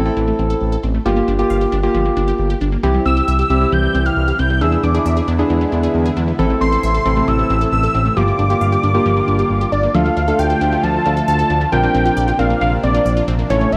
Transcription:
Already playing: A1
0.06 A3 C4 E4 A4
0.17 A1 E3
0.28 A3
0.39 A1 C4
0.50 A4
0.61 A1
0.72 A4
0.83 A1 C4
0.95 A3
1.06 G1 F3 A#3 F4 G4
1.17 A#3
1.28 G1 D4
1.39 A#3 F4 G4
1.50 G1 F5
1.61 G4
1.72 G1 D4
1.83 A#3 F4 G4
1.95 G1 F3
2.06 A#3
2.17 G1 D4
2.28 G4
2.39 G1
2.50 G4
2.61 G1 D4
2.72 A#3
2.83 C2 C3 E3 G3 C4 E4 G4
2.94 G3
3.06 C2 C4 E6
3.17 G4
3.28 C2 E5 E6
3.39 G4
3.50 C2 C4 E4 G4
3.61 G3 C4 E4 G4
3.72 C2 E3 G6
3.83 G3
3.94 C2 C4
4.06 G4 F6
4.17 C2
4.28 G4
4.39 C2 C4 G6
4.50 G3
4.61 E2 D3 E3 G#3 B3 D4 E4 G#4 E6
4.72 B3
4.83 E2 D4 D6
4.94 D4 E4 G#4
5.06 E2 E5
5.17 G#4
5.28 E2 D4
5.39 B3 D4 E4 G#4
5.50 E2 E3
5.61 B3
5.72 E2 D4
5.83 G#4
5.94 E2
6.06 G#4
6.17 E2 D4
6.28 B3
6.39 A1 C3 E3 A3 C4 E4 A4
6.50 A3
6.61 A1 C4 C6
6.72 A4
6.83 A1 E5 C6
6.94 A4
7.05 A1 C4 E4 A4
7.17 A3 C4 E4 A4
7.28 A1 E3 E6
7.39 A3
7.50 A1 C4
7.61 A4
7.72 A1 E6
7.83 A4
7.94 A1 C4
8.06 A3
8.17 G1 D3 F3 G3 A#3 F4 G4 D6
8.28 A#3
8.39 G1 D4
8.50 A#3 F4 G4
8.61 G1 F5
8.72 G4
8.83 G1 D4
8.94 A#3 F4 G4
9.05 G1 F3
9.17 A#3
9.28 G1 D4
9.39 G4
9.50 G1
9.61 G4
9.72 G1 D4 D5
9.83 A#3
9.94 D2 D3 F3 A3 D4 F4 A4 F5
10.06 A3
10.17 D2 D4
10.28 A3 D4 F4 A4
10.39 D2 F5 G5
10.50 A4
10.61 D2 D4
10.72 A3
10.83 D2 F3 A5
11.06 D2 A3 D4 F4 A4
11.17 A4
11.28 D2 F5 A5
11.39 A4
11.50 D2 D4
11.61 A3
11.72 A#1 C3 D3 A#3 C4 D4 F4 A#4 G5
11.83 A#3 C4 D4 F4 A#4
11.94 A#1 C4
12.06 F4
12.17 A#1 D5
12.28 F4
12.39 A#1 C4 D4 F4 A#4 F5
12.50 A#3
12.61 A#1 D3 F5
12.83 A#1 C4 D5
12.95 F4
13.06 A#1 D5
13.17 F4
13.28 A#1 C4
13.39 A#3
13.50 A1 C#3 E3 A3 C#4 E4 A4 C#5
13.61 A3
13.72 A1 C#4 E5

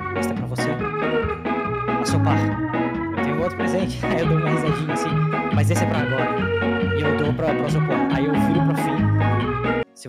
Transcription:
Already playing: F#1 F#4
0.16 A#3 C#4 F#4
0.36 B1
0.58 B3 D#4 F#4
0.79 D#2 G#4, muted hollow-body jazz guitar stroke
1.02 B3 D#4 F#4 A#4
1.22 E2 G#4
1.45 B3 E4 G#4
1.65 B1
1.88 B3 E4 G#4
2.07 G#1 C#4
2.30 B3 D#4 G#4
2.51 B1, muted hollow-body jazz guitar stroke
2.73 B3 D#4 E4 G#4
2.94 F#1
3.17 A#3 C#4 F#4
3.38 F#1
3.60 A#3 C#4 F#4
3.80 B1 B2
4.03 B3 D#4 F#4
4.23 D#2 D#3 G#4, muted hollow-body jazz guitar stroke
4.46 B3 D#4 F#4
4.66 E2 E3 G#4
4.89 B3 E4 G#4
5.09 D#2 D#3
5.33 B3 E4 G#4
5.52 G#1 G#2
5.76 B3 D#4 G#4
5.95 B1 B2 B4, muted hollow-body jazz guitar stroke
6.18 B3 D#4 G#4
6.38 F#1 F#2 A#4
6.61 A#3 C#4 F#4 A#4
6.82 F#1 F#2
7.04 A#3 C#4 F#4
7.25 B1 B2
7.47 B3 D#4 F#4
7.68 D#2 D#3, muted hollow-body jazz guitar stroke
7.72 F#4
7.91 B3 C#4 D#4 F#4
8.11 E2 E3
8.34 G#2 G#3 B3 E4 G#4
8.55 D#2 D#3
8.77 B3 D#4 E4 G#4
8.98 G#1 G#2
9.20 B3 D#4 F#4 G#4
9.41 B1 B2 G#4, muted hollow-body jazz guitar stroke
9.64 B3 D#4 G#4 A#4

